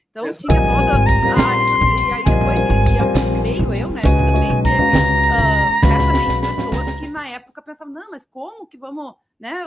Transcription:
0.48 0.85 A#1 medium
0.48 0.75 G3 medium
0.48 0.76 C4 medium
0.48 0.76 F4 medium
0.48 0.76 A#4 medium
0.48 0.76 D#5 medium
0.48 1.08 G#5 medium
0.48 kick loud
0.48 closed hi-hat medium
0.48 high conga medium
0.64 low conga medium
0.77 1.18 G3 medium
0.77 1.19 C4 medium
0.77 1.19 F4 medium
0.77 1.19 A#4 medium
0.77 1.19 C5 medium
0.77 closed hi-hat medium
0.93 1.16 G#1 medium
0.93 low conga soft
1.06 1.34 A#5 medium
1.06 kick medium
1.06 closed hi-hat medium
1.22 2.17 G3 medium
1.22 2.17 C4 medium
1.22 2.17 F4 medium
1.22 2.17 A#4 medium
1.22 2.18 F5 medium
1.22 low conga medium
1.35 1.73 A#1 medium
1.35 2.21 C6 loud
1.35 closed hi-hat medium
1.35 high conga medium
1.39 snare loud
1.67 closed hi-hat medium
1.81 2.05 A#1 medium
1.81 low conga medium
1.97 closed hi-hat medium
2.11 muted upright bass stroke soft
2.25 2.62 A#1 loud
2.25 2.54 G3 medium
2.25 2.54 C4 medium
2.25 2.54 F4 medium
2.25 2.54 A#4 medium
2.25 2.54 D#5 medium
2.25 3.41 G#5 medium
2.25 kick loud
2.25 closed hi-hat medium
2.25 high conga medium
2.41 low conga medium
2.56 2.97 G3 medium
2.56 2.97 C4 medium
2.56 2.96 F4 medium
2.56 2.97 A#4 medium
2.56 2.97 C5 medium
2.56 closed hi-hat medium
2.70 2.94 G#1 medium
2.70 low conga soft
2.86 kick medium
2.86 closed hi-hat medium
3.00 3.94 G3 medium
3.00 3.94 C4 medium
3.00 3.94 F4 medium
3.00 3.94 A#4 medium
3.00 3.94 C5 medium
3.00 low conga medium
3.14 3.50 A#1 medium
3.14 snare loud
3.14 closed hi-hat medium
3.14 high conga medium
3.45 closed hi-hat medium
3.59 3.83 A#1 medium
3.59 low conga medium
3.75 closed hi-hat medium
3.89 muted upright bass stroke soft
4.03 4.40 C#2 loud
4.03 4.31 G#3 medium
4.03 4.32 C#4 medium
4.03 4.32 F#4 medium
4.03 4.32 B4 medium
4.03 4.32 D#5 medium
4.03 4.60 G#5 medium
4.03 kick loud
4.03 closed hi-hat medium
4.03 high conga medium
4.19 low conga medium
4.34 4.75 G#3 medium
4.34 4.74 C#4 medium
4.34 4.74 F#4 medium
4.34 4.75 B4 medium
4.34 4.75 D#5 medium
4.34 closed hi-hat medium
4.49 4.73 B1 medium
4.49 low conga soft
4.64 5.84 A#5 loud
4.64 kick medium
4.64 closed hi-hat medium
4.79 5.73 G#3 medium
4.79 5.73 C#4 medium
4.79 5.73 F#4 medium
4.79 5.73 B4 medium
4.79 5.73 F5 medium
4.79 low conga medium
4.93 5.29 C#2 medium
4.93 snare medium
4.93 closed hi-hat medium
4.93 high conga medium
5.23 closed hi-hat medium
5.38 5.62 C#2 medium
5.38 low conga medium
5.53 closed hi-hat medium
5.68 muted upright bass stroke soft
5.82 6.18 C#2 loud
5.82 6.10 G#3 medium
5.82 6.10 C#4 medium
5.82 6.10 F#4 medium
5.82 6.10 B4 medium
5.82 6.10 F5 medium
5.82 6.41 B5 loud
5.82 kick loud
5.82 snare medium
5.82 high conga medium
5.98 snare medium
5.98 low conga medium
6.12 6.52 G#3 medium
6.12 6.53 C#4 medium
6.12 6.53 F#4 medium
6.12 6.53 B4 medium
6.12 6.53 F5 medium
6.12 snare medium
6.27 6.51 B1 medium
6.27 snare medium
6.42 6.75 B5 medium
6.42 snare medium
6.57 7.50 G#3 medium
6.57 7.50 C#4 medium
6.57 7.51 F#4 medium
6.57 7.51 B4 medium
6.57 7.51 F5 medium
6.57 snare medium
6.57 low conga medium
6.72 7.07 C#2 medium
6.72 7.39 A#5 medium
6.72 snare medium
6.72 high conga medium
6.72 low conga soft
6.87 snare medium
6.87 low conga soft
7.03 snare medium
7.16 7.39 C#2 medium
7.16 snare medium
7.16 low conga medium
7.32 snare medium
7.46 muted upright bass stroke soft
7.46 snare medium

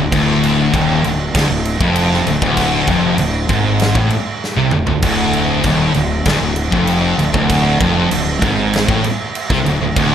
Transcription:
0.00 0.11 D1 medium
0.00 0.12 D2 medium
0.12 0.69 D1 medium
0.12 0.73 D2 loud
0.12 kick loud
0.12 crash medium
0.44 crash medium
0.73 1.02 D#1 medium
0.73 1.03 D#2 loud
0.73 kick loud
0.73 crash medium
1.04 1.33 D1 medium
1.04 1.29 D2 medium
1.04 crash medium
1.35 1.49 D1 loud
1.35 1.48 D2 loud
1.35 kick loud
1.35 snare loud
1.35 crash medium
1.50 1.78 D1 medium
1.50 1.74 D2 medium
1.65 crash medium
1.80 2.23 F1 medium
1.80 2.26 F2 loud
1.80 kick loud
1.96 crash medium
2.14 snare soft
2.25 2.40 D1 medium
2.25 2.40 D2 medium
2.25 crash medium
2.42 2.85 D1 loud
2.42 2.87 D2 medium
2.42 kick loud
2.57 kick medium
2.57 crash medium
2.87 3.16 F1 medium
2.87 3.18 F2 loud
2.87 kick loud
2.87 crash medium
3.18 3.47 D1 medium
3.18 3.44 D2 medium
3.18 crash medium
3.49 3.92 G#1 medium
3.49 3.95 G#2 loud
3.49 kick loud
3.49 crash medium
3.80 snare loud
3.80 crash medium
3.95 4.10 A1 loud
3.95 4.10 A2 loud
3.95 kick loud
4.10 crash medium
4.44 snare medium
4.56 4.71 C2 loud
4.56 4.71 C3 loud
4.71 4.86 D1 medium
4.71 4.86 D2 medium
4.71 mid tom medium
4.86 5.02 D1 medium
4.86 5.01 D2 medium
4.86 floor tom loud
5.02 5.61 D1 loud
5.02 5.64 D2 loud
5.02 kick loud
5.02 crash loud
5.33 crash medium
5.64 5.93 D#1 medium
5.64 5.94 D#2 loud
5.64 kick medium
5.64 crash medium
5.94 6.24 D1 medium
5.94 6.20 D2 medium
5.94 crash medium
6.25 6.40 D1 medium
6.25 6.40 D2 loud
6.25 kick loud
6.25 snare loud
6.25 crash medium
6.41 6.70 D1 medium
6.41 6.66 D2 medium
6.56 crash medium
6.71 7.16 F1 medium
6.71 7.17 F2 loud
6.71 kick loud
6.87 crash medium
7.18 7.33 D1 medium
7.18 7.31 D2 medium
7.18 crash medium
7.33 7.78 D1 loud
7.33 7.79 D2 medium
7.33 kick loud
7.50 kick loud
7.50 crash medium
7.80 8.10 F1 medium
7.80 8.10 F2 loud
7.80 kick loud
7.80 crash medium
8.11 8.40 D1 medium
8.11 8.36 D2 medium
8.11 crash medium
8.41 8.85 G#1 medium
8.41 8.87 G#2 loud
8.41 kick loud
8.41 crash medium
8.73 snare loud
8.73 crash medium
8.88 9.03 A1 loud
8.88 9.03 A2 medium
8.88 kick loud
9.04 crash medium
9.35 crash medium
9.50 9.64 C2 loud
9.50 9.65 C3 loud
9.50 kick loud
9.50 snare soft
9.65 9.80 D1 medium
9.65 9.80 D2 medium
9.65 crash medium
9.81 9.96 D1 medium
9.81 9.95 D2 medium
9.96 10.14 D1 medium
9.96 10.14 D2 loud
9.96 kick loud
9.96 crash medium

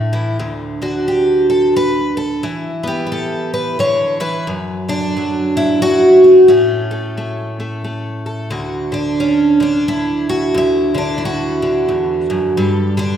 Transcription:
0.00 0.40 A2 medium
0.13 0.37 E3 medium
0.39 2.43 D2 medium
0.82 2.44 D3 medium
0.82 1.76 F#4 medium
1.08 1.49 G4 medium
1.50 1.76 A4 medium
1.76 2.17 B4 medium
2.17 2.44 A4 medium
2.43 4.19 E3 medium
2.83 3.78 B3 medium
2.83 3.75 G4 medium
3.07 3.11 B4 medium
3.12 3.53 A4 medium
3.54 3.80 B4 medium
3.79 4.20 D3 medium
3.79 4.20 C#5 medium
4.20 4.47 E3 medium
4.20 4.47 B4 medium
4.47 6.47 F#2 medium
4.88 6.50 D3 medium
4.88 5.82 D4 medium
5.17 6.51 F#3 soft
5.57 6.24 E4 medium
5.82 6.50 F#4 loud
6.24 6.49 A3 soft
6.48 8.52 A2 medium
6.48 8.53 C#4 medium
6.91 7.16 A3 medium
7.17 7.59 A3 soft
7.60 7.83 A3 soft
7.84 8.49 A3 soft
8.26 8.49 A4 soft
8.50 10.53 D2 medium
8.50 8.93 F#4 soft
8.92 9.60 D3 medium
8.92 9.61 D4 medium
9.20 9.88 C#4 medium
9.60 10.93 D3 medium
9.60 10.29 D4 medium
9.88 10.55 E4 medium
10.29 10.55 F#4 medium
10.54 11.88 D2 medium
10.54 11.17 E4 medium
10.94 11.61 D3 medium
10.94 11.23 D4 medium
11.18 11.90 E4 medium
11.25 12.58 F#4 medium
11.62 12.96 D3 medium
11.88 12.29 E2 medium
12.30 12.57 F#2 medium
12.57 13.17 G2 medium
12.57 12.99 A4 soft
12.97 13.17 D3 medium
12.97 13.17 D4 medium

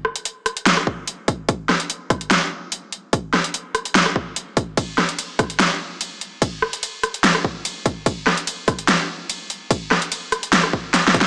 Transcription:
0.05 cross-stick medium
0.16 closed hi-hat medium
0.25 closed hi-hat medium
0.46 cross-stick medium
0.46 closed hi-hat medium
0.57 closed hi-hat medium
0.66 snare loud
0.66 closed hi-hat medium
0.77 cross-stick medium
0.87 kick medium
1.07 closed hi-hat medium
1.28 kick loud
1.28 closed hi-hat medium
1.49 kick loud
1.49 closed hi-hat medium
1.69 cross-stick medium
1.69 snare medium
1.80 closed hi-hat medium
1.90 closed hi-hat medium
2.10 kick loud
2.10 cross-stick medium
2.10 closed hi-hat medium
2.21 closed hi-hat medium
2.31 snare loud
2.31 closed hi-hat medium
2.72 closed hi-hat medium
2.92 closed hi-hat medium
3.13 kick loud
3.13 closed hi-hat medium
3.34 cross-stick medium
3.34 snare medium
3.44 closed hi-hat medium
3.54 closed hi-hat medium
3.75 cross-stick medium
3.75 closed hi-hat medium
3.85 closed hi-hat medium
3.95 snare loud
3.95 closed hi-hat medium
4.06 cross-stick medium
4.16 kick medium
4.36 closed hi-hat medium
4.57 kick loud
4.57 closed hi-hat medium
4.77 kick loud
4.77 closed hi-hat medium
4.77 ride medium
4.98 cross-stick medium
4.98 snare medium
5.09 closed hi-hat medium
5.19 closed hi-hat medium
5.19 ride soft
5.39 kick loud
5.39 cross-stick medium
5.39 closed hi-hat medium
5.50 closed hi-hat medium
5.60 snare loud
5.60 closed hi-hat medium
5.60 ride medium
6.01 closed hi-hat medium
6.01 ride soft
6.21 closed hi-hat soft
6.42 kick loud
6.42 closed hi-hat medium
6.42 ride medium
6.62 cross-stick medium
6.73 closed hi-hat medium
6.83 closed hi-hat medium
6.83 ride soft
7.03 cross-stick medium
7.03 closed hi-hat medium
7.14 closed hi-hat medium
7.24 snare loud
7.24 closed hi-hat medium
7.24 ride medium
7.35 cross-stick medium
7.45 kick medium
7.65 closed hi-hat medium
7.65 ride soft
7.86 kick loud
7.86 closed hi-hat medium
8.06 kick loud
8.06 closed hi-hat medium
8.06 ride medium
8.27 cross-stick medium
8.27 snare medium
8.37 closed hi-hat medium
8.47 closed hi-hat medium
8.47 ride soft
8.68 kick loud
8.68 cross-stick medium
8.68 closed hi-hat medium
8.79 closed hi-hat medium
8.88 snare loud
8.88 closed hi-hat medium
8.88 ride medium
9.30 closed hi-hat medium
9.30 ride medium
9.50 closed hi-hat medium
9.71 kick loud
9.71 closed hi-hat medium
9.71 ride medium
9.91 cross-stick medium
9.91 snare medium
10.02 closed hi-hat medium
10.12 closed hi-hat medium
10.12 ride soft
10.32 cross-stick medium
10.32 closed hi-hat medium
10.43 closed hi-hat medium
10.53 snare loud
10.53 closed hi-hat medium
10.53 ride medium
10.64 cross-stick medium
10.73 kick medium
10.94 snare medium
10.94 closed hi-hat medium
10.94 ride soft
11.08 snare medium
11.14 kick loud
11.14 closed hi-hat medium
11.21 snare loud

